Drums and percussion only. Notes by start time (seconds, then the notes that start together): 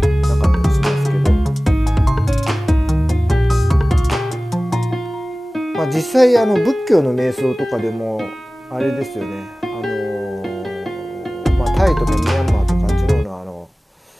0.03 closed hi-hat
0.23 open hi-hat
0.44 kick, closed hi-hat
0.54 cross-stick
0.64 kick, closed hi-hat
0.74 closed hi-hat
0.85 clap, closed hi-hat
1.05 closed hi-hat
1.25 kick, closed hi-hat
1.46 closed hi-hat
1.56 closed hi-hat
1.66 kick, closed hi-hat
1.87 closed hi-hat
1.97 kick
2.07 closed hi-hat
2.17 cross-stick
2.28 closed hi-hat
2.33 closed hi-hat
2.38 closed hi-hat
2.43 closed hi-hat
2.48 clap, closed hi-hat
2.68 kick, closed hi-hat
2.89 closed hi-hat
3.09 closed hi-hat
3.30 closed hi-hat
3.50 open hi-hat
3.70 kick, closed hi-hat
3.81 cross-stick
3.91 kick, closed hi-hat
3.98 closed hi-hat
4.04 closed hi-hat
4.11 clap, closed hi-hat
4.32 closed hi-hat
4.52 closed hi-hat
4.72 closed hi-hat
4.83 closed hi-hat
11.46 kick, closed hi-hat
11.66 closed hi-hat
11.77 kick
11.87 closed hi-hat
11.97 cross-stick
12.07 closed hi-hat
12.12 closed hi-hat
12.17 closed hi-hat
12.22 closed hi-hat
12.27 clap, closed hi-hat
12.48 kick, closed hi-hat
12.68 closed hi-hat
12.89 closed hi-hat
13.09 closed hi-hat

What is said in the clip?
なかったりしますけど。まあ、実際あの仏教の瞑想とかでもあれですよね。あのまあ、タイとかミャンマーとかあっちの方のあの、